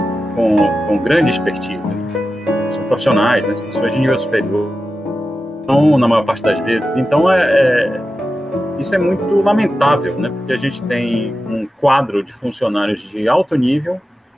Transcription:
0.00 0.59 E2 medium
0.00 1.22 F#3 soft
0.00 1.22 A3 soft
0.00 1.23 C#4 medium
0.00 0.59 C#5 medium
0.00 1.21 F#5 medium
0.00 0.58 G#5 medium
0.00 1.86 A5 medium
0.58 1.81 E2 medium
0.58 1.81 C#5 medium
0.58 1.24 G#5 loud
1.21 1.72 F#3 medium
1.21 1.72 A3 soft
1.21 1.73 C#4 medium
1.21 1.65 F#5 medium
1.84 3.08 G#2 medium
2.15 2.48 B4 medium
2.47 2.98 E3 soft
2.47 2.98 G#3 soft
2.47 2.99 D4 medium
2.47 3.12 C#5 medium
3.10 4.39 G#2 medium
3.10 3.42 B4 medium
3.10 3.44 D5 loud
3.44 3.77 B4 medium
3.75 4.27 E3 soft
3.75 4.27 G#3 soft
3.75 4.28 D4 medium
3.75 4.06 C#5 medium
4.08 6.42 B4 medium
4.08 6.41 D5 medium
4.40 5.72 G#2 medium
5.05 5.60 E3 soft
5.05 5.60 G#3 soft
5.05 5.60 D4 soft
5.73 7.13 G#2 medium
6.44 7.02 E3 soft
6.44 7.02 B3 soft
6.44 7.02 D4 soft
6.44 6.80 G#4 medium
6.44 6.83 E5 medium
6.82 7.16 A4 medium
6.82 7.18 F#5 medium
7.15 8.52 F#2 soft
7.15 7.50 A4 medium
7.15 7.52 E5 medium
7.50 8.17 C#3 soft
7.50 8.16 E4 medium
7.50 8.21 C#5 medium
7.86 8.84 A3 soft
8.19 9.49 C#3 soft
8.19 8.52 F#4 soft
8.19 8.54 D5 medium
8.52 9.18 F#2 soft
8.52 9.00 E4 medium
8.52 9.04 C#5 medium
8.86 9.82 A3 soft
9.00 9.18 D4 soft
9.00 9.19 B4 medium
9.19 9.83 F#2 soft
9.19 9.67 C#4 soft
9.19 9.70 A4 medium
9.53 9.85 C#3 soft
9.69 9.85 B3 soft
9.69 9.86 G#4 medium
9.85 11.12 B2 medium
9.85 10.46 D4 soft
9.85 10.46 A4 medium
10.18 10.80 F#3 soft
10.50 11.44 A3 soft
10.82 11.55 F#3 soft
11.13 11.55 B2 soft
11.46 11.55 A3 soft

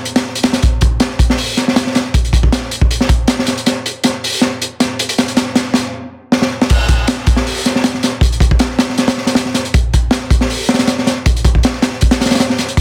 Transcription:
0.05 closed hi-hat medium
0.16 snare loud
0.16 closed hi-hat medium
0.35 closed hi-hat medium
0.43 snare loud
0.43 closed hi-hat medium
0.53 snare medium
0.53 closed hi-hat medium
0.62 kick loud
0.62 closed hi-hat medium
0.81 kick loud
0.81 closed hi-hat medium
1.00 snare loud
1.00 closed hi-hat medium
1.19 kick medium
1.19 closed hi-hat medium
1.30 snare medium
1.38 open hi-hat medium
1.57 snare soft
1.57 closed hi-hat medium
1.68 snare soft
1.76 snare loud
1.76 closed hi-hat medium
1.87 snare soft
1.95 snare medium
1.95 closed hi-hat medium
2.14 kick loud
2.14 closed hi-hat medium
2.25 closed hi-hat soft
2.33 kick medium
2.33 closed hi-hat medium
2.43 kick medium
2.52 snare loud
2.52 closed hi-hat medium
2.71 closed hi-hat medium
2.81 kick medium
2.91 closed hi-hat medium
3.01 snare medium
3.09 kick loud
3.09 closed hi-hat medium
3.28 snare loud
3.28 closed hi-hat medium
3.39 snare medium
3.46 snare soft
3.46 closed hi-hat medium
3.57 closed hi-hat soft
3.66 snare medium
3.66 closed hi-hat medium
3.86 closed hi-hat medium
4.04 snare soft
4.04 closed hi-hat loud
4.24 open hi-hat medium
4.41 snare medium
4.41 closed hi-hat medium
4.62 closed hi-hat medium
4.80 snare medium
4.80 closed hi-hat medium
4.99 closed hi-hat medium
5.09 closed hi-hat medium
5.18 snare medium
5.18 closed hi-hat medium
5.28 closed hi-hat soft
5.37 snare medium
5.37 closed hi-hat medium
5.55 snare medium
5.55 closed hi-hat medium
5.74 snare medium
5.74 closed hi-hat medium
6.32 snare medium
6.42 snare medium
6.62 snare medium
6.70 kick loud
6.70 closed hi-hat medium
6.70 crash loud
6.89 kick loud
6.89 closed hi-hat medium
7.08 snare loud
7.08 closed hi-hat medium
7.27 kick loud
7.27 closed hi-hat medium
7.36 snare medium
7.47 open hi-hat medium
7.66 snare soft
7.66 closed hi-hat medium
7.76 snare soft
7.84 snare loud
7.84 closed hi-hat medium
7.94 snare soft
8.03 snare medium
8.03 closed hi-hat medium
8.21 kick loud
8.21 closed hi-hat medium
8.32 closed hi-hat soft
8.40 kick loud
8.40 closed hi-hat medium
8.51 kick medium
8.59 snare loud
8.59 closed hi-hat medium
8.79 snare loud
8.79 closed hi-hat medium
8.89 snare soft
8.98 snare medium
8.98 closed hi-hat medium
9.08 snare loud
9.08 closed hi-hat medium
9.17 snare soft
9.27 snare soft
9.27 closed hi-hat medium
9.35 snare loud
9.35 closed hi-hat medium
9.45 snare soft
9.54 snare soft
9.54 closed hi-hat medium
9.65 closed hi-hat soft
9.74 kick loud
9.74 closed hi-hat medium
9.94 kick medium
9.94 closed hi-hat medium
10.11 snare loud
10.11 closed hi-hat medium
10.30 kick loud
10.30 closed hi-hat medium
10.41 snare medium
10.50 open hi-hat medium
10.69 snare medium
10.69 closed hi-hat medium
10.74 snare medium
10.74 closed hi-hat medium
10.79 snare loud
10.79 closed hi-hat medium
10.87 snare loud
10.87 closed hi-hat medium
10.99 snare soft
11.07 snare medium
11.07 closed hi-hat medium
11.26 kick loud
11.26 closed hi-hat medium
11.36 closed hi-hat soft
11.45 kick loud
11.45 closed hi-hat medium
11.55 kick medium
11.63 snare loud
11.63 closed hi-hat medium
11.82 snare loud
11.82 closed hi-hat medium
12.01 kick medium
12.01 closed hi-hat medium
12.11 snare loud
12.11 closed hi-hat medium
12.21 snare medium
12.21 closed hi-hat medium
12.25 snare medium
12.25 closed hi-hat medium
12.31 snare medium
12.31 closed hi-hat medium
12.35 snare loud
12.35 closed hi-hat medium
12.40 snare loud
12.40 closed hi-hat medium
12.50 snare medium
12.58 snare soft
12.58 closed hi-hat medium
12.68 closed hi-hat soft

